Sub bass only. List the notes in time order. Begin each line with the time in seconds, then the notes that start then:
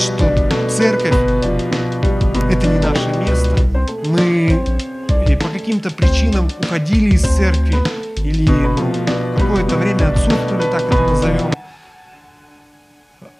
0.20 G1
1.12 G1
1.43 F1
2.21 G1
3.27 C#2
3.57 C2
4.67 A#1
5.09 C2
6.02 D2
6.33 C2
7.11 D2
8.17 G#1
8.47 G1
9.56 F1
9.99 G1
10.92 G1
11.23 F1